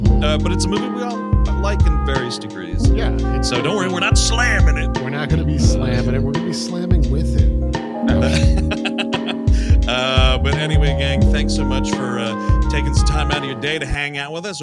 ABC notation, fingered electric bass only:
X:1
M:4/4
L:1/16
Q:"Swing 16ths" 1/4=86
K:Fm
V:1 name="Fingered electric bass" clef=bass
F,,,4 z3 C,,4- C,, z3 F,,, | B,,,4 z3 B,,,4- B,,, z2 E,,2 | A,,,4 z3 C,,4- C,, z2 E,,2- | E,,2 z4 z E,, z2 D,, E,, E,2 E,,2 |
F,,,4 z3 C,,4- C,, z3 F,,, |]